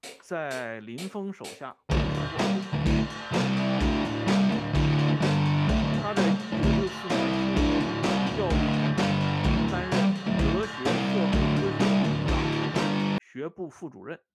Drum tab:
CC |--------|xxxxxxxx|xxxxxxxx|xxxxxxxx|
HH |x-x-x-x-|--------|--------|--------|
SD |--------|--o---o-|--o---o-|--o---o-|
BD |--------|o---o---|o---o---|o---o---|

CC |xxxxxxxx|xxxxxxxx|xxxxxxxx|
HH |--------|--------|--------|
SD |--o---o-|--o---o-|--o---o-|
BD |o---o---|o---o---|o---o---|